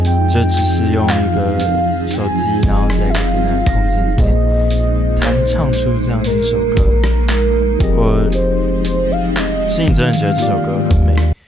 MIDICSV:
0, 0, Header, 1, 7, 480
1, 0, Start_track
1, 0, Tempo, 1034483
1, 21, Time_signature, 4, 2, 24, 8
1, 5258, End_track
2, 0, Start_track
2, 0, Title_t, "Celesta"
2, 0, Program_c, 0, 8
2, 1701, Note_on_c, 0, 94, 76
2, 2163, Note_off_c, 0, 94, 0
2, 5258, End_track
3, 0, Start_track
3, 0, Title_t, "Soft synth lead"
3, 0, Program_c, 1, 80
3, 30, Note_on_c, 1, 79, 113
3, 510, Note_on_c, 1, 77, 108
3, 517, Note_off_c, 1, 79, 0
3, 989, Note_on_c, 1, 80, 113
3, 996, Note_off_c, 1, 77, 0
3, 1438, Note_on_c, 1, 76, 79
3, 1444, Note_off_c, 1, 80, 0
3, 1468, Note_on_c, 1, 77, 107
3, 1475, Note_off_c, 1, 76, 0
3, 1949, Note_on_c, 1, 75, 106
3, 1956, Note_off_c, 1, 77, 0
3, 2430, Note_on_c, 1, 72, 105
3, 2437, Note_off_c, 1, 75, 0
3, 2906, Note_off_c, 1, 72, 0
3, 2909, Note_on_c, 1, 70, 108
3, 3847, Note_off_c, 1, 70, 0
3, 3870, Note_on_c, 1, 72, 99
3, 4231, Note_on_c, 1, 77, 92
3, 4238, Note_off_c, 1, 72, 0
3, 4353, Note_on_c, 1, 75, 97
3, 4360, Note_off_c, 1, 77, 0
3, 4587, Note_off_c, 1, 75, 0
3, 4591, Note_on_c, 1, 77, 99
3, 5258, Note_off_c, 1, 77, 0
3, 5258, End_track
4, 0, Start_track
4, 0, Title_t, "Tine electric piano"
4, 0, Program_c, 2, 4
4, 0, Control_c, 2, 64, 127
4, 0, Note_on_c, 2, 53, 71
4, 0, Note_on_c, 2, 60, 62
4, 0, Note_on_c, 2, 65, 64
4, 0, Note_on_c, 2, 68, 62
4, 0, Note_on_c, 2, 75, 76
4, 1201, Note_off_c, 2, 53, 0
4, 1203, Note_off_c, 2, 60, 0
4, 1206, Note_off_c, 2, 65, 0
4, 1209, Note_off_c, 2, 68, 0
4, 1211, Note_off_c, 2, 75, 0
4, 1221, Note_on_c, 2, 53, 54
4, 1224, Note_on_c, 2, 60, 49
4, 1226, Note_on_c, 2, 65, 48
4, 1229, Note_on_c, 2, 68, 49
4, 1231, Note_on_c, 2, 75, 61
4, 1935, Note_on_c, 2, 46, 69
4, 1940, Note_off_c, 2, 68, 0
4, 1940, Note_on_c, 2, 58, 61
4, 1941, Note_off_c, 2, 53, 0
4, 1943, Note_off_c, 2, 60, 0
4, 1944, Note_off_c, 2, 65, 0
4, 1945, Note_on_c, 2, 68, 60
4, 1946, Note_off_c, 2, 75, 0
4, 1948, Control_c, 2, 64, 0
4, 1950, Note_on_c, 2, 72, 61
4, 1955, Note_on_c, 2, 74, 60
4, 1978, Note_off_c, 2, 74, 0
4, 1985, Note_on_c, 2, 75, 74
4, 2036, Control_c, 2, 64, 127
4, 3600, Note_off_c, 2, 46, 0
4, 3602, Note_off_c, 2, 58, 0
4, 3605, Note_off_c, 2, 68, 0
4, 3607, Note_off_c, 2, 72, 0
4, 3615, Note_on_c, 2, 53, 77
4, 3620, Note_on_c, 2, 60, 74
4, 3625, Note_off_c, 2, 75, 0
4, 3625, Note_on_c, 2, 67, 70
4, 3628, Control_c, 2, 64, 0
4, 3631, Note_on_c, 2, 68, 73
4, 3636, Note_on_c, 2, 75, 92
4, 3711, Control_c, 2, 64, 127
4, 4800, Note_off_c, 2, 53, 0
4, 4802, Note_off_c, 2, 60, 0
4, 4805, Note_off_c, 2, 67, 0
4, 4808, Note_off_c, 2, 68, 0
4, 4810, Note_off_c, 2, 75, 0
4, 4816, Note_on_c, 2, 51, 68
4, 4821, Note_on_c, 2, 58, 61
4, 4826, Control_c, 2, 64, 0
4, 4827, Note_on_c, 2, 65, 66
4, 4832, Note_on_c, 2, 67, 65
4, 4837, Note_on_c, 2, 74, 73
4, 4912, Control_c, 2, 64, 127
4, 5258, Note_off_c, 2, 51, 0
4, 5258, Note_off_c, 2, 58, 0
4, 5258, Note_off_c, 2, 65, 0
4, 5258, Note_off_c, 2, 67, 0
4, 5258, Note_off_c, 2, 74, 0
4, 5258, End_track
5, 0, Start_track
5, 0, Title_t, "Ambient pad"
5, 0, Program_c, 3, 92
5, 0, Note_on_c, 3, 53, 84
5, 0, Note_on_c, 3, 60, 83
5, 0, Note_on_c, 3, 63, 75
5, 0, Note_on_c, 3, 65, 80
5, 0, Note_on_c, 3, 68, 93
5, 1923, Note_off_c, 3, 53, 0
5, 1923, Note_off_c, 3, 60, 0
5, 1923, Note_off_c, 3, 65, 0
5, 1923, Note_off_c, 3, 68, 0
5, 1940, Note_on_c, 3, 58, 73
5, 1941, Note_on_c, 3, 56, 84
5, 3603, Note_off_c, 3, 63, 0
5, 3604, Note_off_c, 3, 56, 0
5, 3604, Note_off_c, 3, 58, 0
5, 3619, Note_on_c, 3, 53, 87
5, 3619, Note_on_c, 3, 56, 93
5, 3619, Note_on_c, 3, 60, 80
5, 3619, Note_on_c, 3, 63, 76
5, 3619, Note_on_c, 3, 79, 75
5, 4808, Note_off_c, 3, 53, 0
5, 4808, Note_off_c, 3, 56, 0
5, 4808, Note_off_c, 3, 60, 0
5, 4808, Note_off_c, 3, 63, 0
5, 4820, Note_on_c, 3, 58, 82
5, 4820, Note_on_c, 3, 65, 78
5, 4821, Note_on_c, 3, 51, 90
5, 4821, Note_on_c, 3, 62, 77
5, 5258, Note_off_c, 3, 51, 0
5, 5258, Note_off_c, 3, 58, 0
5, 5258, Note_off_c, 3, 62, 0
5, 5258, Note_off_c, 3, 65, 0
5, 5258, Note_off_c, 3, 79, 0
5, 5258, End_track
6, 0, Start_track
6, 0, Title_t, "808-style bass"
6, 0, Program_c, 4, 38
6, 0, Note_on_c, 4, 41, 113
6, 1203, Note_off_c, 4, 41, 0
6, 1223, Note_on_c, 4, 29, 105
6, 1684, Note_off_c, 4, 29, 0
6, 1702, Note_on_c, 4, 29, 109
6, 1932, Note_off_c, 4, 29, 0
6, 1942, Note_on_c, 4, 34, 114
6, 3123, Note_off_c, 4, 34, 0
6, 3142, Note_on_c, 4, 34, 105
6, 3603, Note_off_c, 4, 34, 0
6, 3622, Note_on_c, 4, 29, 112
6, 4563, Note_off_c, 4, 29, 0
6, 4583, Note_on_c, 4, 51, 96
6, 5044, Note_off_c, 4, 51, 0
6, 5063, Note_on_c, 4, 39, 105
6, 5258, Note_off_c, 4, 39, 0
6, 5258, End_track
7, 0, Start_track
7, 0, Title_t, "Drums"
7, 22, Note_on_c, 9, 42, 66
7, 69, Note_off_c, 9, 42, 0
7, 265, Note_on_c, 9, 42, 78
7, 311, Note_off_c, 9, 42, 0
7, 504, Note_on_c, 9, 42, 73
7, 506, Note_on_c, 9, 39, 111
7, 550, Note_off_c, 9, 42, 0
7, 552, Note_off_c, 9, 39, 0
7, 741, Note_on_c, 9, 42, 68
7, 787, Note_off_c, 9, 42, 0
7, 977, Note_on_c, 9, 42, 67
7, 1024, Note_off_c, 9, 42, 0
7, 1219, Note_on_c, 9, 42, 63
7, 1222, Note_on_c, 9, 36, 110
7, 1266, Note_off_c, 9, 42, 0
7, 1268, Note_off_c, 9, 36, 0
7, 1345, Note_on_c, 9, 37, 102
7, 1391, Note_off_c, 9, 37, 0
7, 1459, Note_on_c, 9, 42, 81
7, 1464, Note_on_c, 9, 39, 117
7, 1506, Note_off_c, 9, 42, 0
7, 1511, Note_off_c, 9, 39, 0
7, 1700, Note_on_c, 9, 42, 81
7, 1701, Note_on_c, 9, 36, 99
7, 1746, Note_off_c, 9, 42, 0
7, 1747, Note_off_c, 9, 36, 0
7, 1940, Note_on_c, 9, 42, 59
7, 1941, Note_on_c, 9, 36, 104
7, 1987, Note_off_c, 9, 36, 0
7, 1987, Note_off_c, 9, 42, 0
7, 2183, Note_on_c, 9, 42, 80
7, 2229, Note_off_c, 9, 42, 0
7, 2422, Note_on_c, 9, 42, 74
7, 2424, Note_on_c, 9, 39, 120
7, 2468, Note_off_c, 9, 42, 0
7, 2470, Note_off_c, 9, 39, 0
7, 2659, Note_on_c, 9, 42, 66
7, 2705, Note_off_c, 9, 42, 0
7, 2897, Note_on_c, 9, 42, 68
7, 2943, Note_off_c, 9, 42, 0
7, 3140, Note_on_c, 9, 42, 68
7, 3141, Note_on_c, 9, 36, 104
7, 3186, Note_off_c, 9, 42, 0
7, 3188, Note_off_c, 9, 36, 0
7, 3265, Note_on_c, 9, 37, 98
7, 3311, Note_off_c, 9, 37, 0
7, 3380, Note_on_c, 9, 42, 84
7, 3384, Note_on_c, 9, 39, 113
7, 3426, Note_off_c, 9, 42, 0
7, 3431, Note_off_c, 9, 39, 0
7, 3621, Note_on_c, 9, 36, 117
7, 3621, Note_on_c, 9, 42, 85
7, 3667, Note_off_c, 9, 42, 0
7, 3668, Note_off_c, 9, 36, 0
7, 3861, Note_on_c, 9, 42, 62
7, 3908, Note_off_c, 9, 42, 0
7, 4105, Note_on_c, 9, 42, 75
7, 4151, Note_off_c, 9, 42, 0
7, 4343, Note_on_c, 9, 42, 75
7, 4345, Note_on_c, 9, 39, 119
7, 4390, Note_off_c, 9, 42, 0
7, 4391, Note_off_c, 9, 39, 0
7, 4582, Note_on_c, 9, 42, 41
7, 4583, Note_on_c, 9, 36, 100
7, 4629, Note_off_c, 9, 36, 0
7, 4629, Note_off_c, 9, 42, 0
7, 4702, Note_on_c, 9, 42, 69
7, 4748, Note_off_c, 9, 42, 0
7, 4818, Note_on_c, 9, 42, 69
7, 4864, Note_off_c, 9, 42, 0
7, 5061, Note_on_c, 9, 42, 68
7, 5062, Note_on_c, 9, 36, 103
7, 5107, Note_off_c, 9, 42, 0
7, 5108, Note_off_c, 9, 36, 0
7, 5185, Note_on_c, 9, 37, 107
7, 5232, Note_off_c, 9, 37, 0
7, 5258, End_track
0, 0, End_of_file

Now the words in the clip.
就只是用一个手机，然后在一个简单的空间里面弹唱出这样的一首歌，我心里真的觉得这首歌很美。